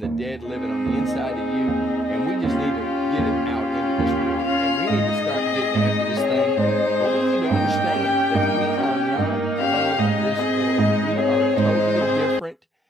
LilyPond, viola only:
\new Staff \with { instrumentName = "Viola" } { \time 3/4 \key aes \major \tempo 4 = 73 r8 c'4 c'4 c'8 | des'8 des'4 des'4 des'8 | aes8 c'8 aes8 c'8 aes8 c'8 | bes8 des'8 bes8 des'8 bes8 des'8 |
aes8 c'8 aes8 c'8 aes8 c'8 | }